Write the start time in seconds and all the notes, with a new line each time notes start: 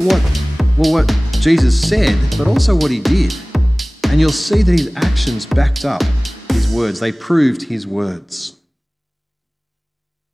0.10 kick, snare, ride
0.24 D2, snare
0.35 open hi-hat, ride
0.60 kick
0.84 open hi-hat
0.98 A1
1.09 kick, snare
1.33 A1, open hi-hat
1.58 kick
1.82 A1, open hi-hat
1.96 A1
2.07 E2, kick, snare
2.32 A1, open hi-hat
2.46 A2
2.56 kick
2.81 open hi-hat
3.05 kick, snare
3.30 open hi-hat
3.55 kick
3.79 open hi-hat
4.04 kick, snare
4.28 open hi-hat
4.53 kick
4.78 open hi-hat
5.02 kick, snare
5.27 open hi-hat
5.51 kick
5.76 open hi-hat
6.00 kick, snare
6.25 open hi-hat
6.50 kick, snare, crash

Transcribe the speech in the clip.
what, well, what Jesus said, but also what he did. And you'll see that his actions backed up his words, they proved his words.